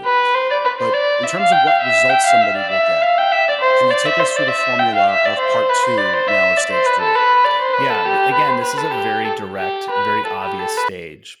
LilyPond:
\new Staff \with { instrumentName = "Violin" } { \time 12/8 \key c \major \tempo 4. = 67 b'8 c''16 d''16 b'16 c''16 d''8 e''16 f''16 g''16 f''16 e''8 g''16 f''16 e''16 d''16 e''8 f''16 g''16 e''16 d''16 | c''8 d''16 e''16 c''16 d''16 e''8 g''16 f''16 e''16 d''16 c''8 b'16 c''16 d''16 c''16 e''8 d''16 c''16 b'16 a'16 | b'8 d''16 c''16 b'16 a'16 g'8 b'16 c''16 b'16 a'16 g'8 a'8 g'8 b'8 a'16 g'16 a'16 b'16 | }